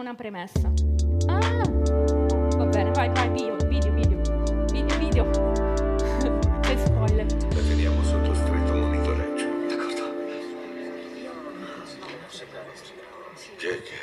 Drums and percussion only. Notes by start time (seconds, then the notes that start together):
0.56 kick, closed hi-hat
0.78 closed hi-hat
0.99 closed hi-hat
1.21 closed hi-hat
1.43 clap, closed hi-hat
1.65 kick, closed hi-hat
1.86 closed hi-hat
2.08 closed hi-hat
2.30 closed hi-hat
2.52 closed hi-hat
2.73 closed hi-hat
2.95 closed hi-hat
3.17 clap, closed hi-hat
3.39 closed hi-hat
3.60 kick, closed hi-hat
3.82 closed hi-hat
4.03 kick, closed hi-hat
4.25 closed hi-hat
4.47 closed hi-hat
4.69 closed hi-hat
4.90 clap, closed hi-hat
5.12 kick, closed hi-hat
5.34 closed hi-hat
5.56 closed hi-hat
5.77 closed hi-hat
5.99 closed hi-hat
6.21 closed hi-hat
6.43 kick, closed hi-hat
6.64 clap, closed hi-hat
6.86 kick, closed hi-hat
7.08 kick, closed hi-hat
7.30 closed hi-hat
7.41 closed hi-hat
7.51 kick, crash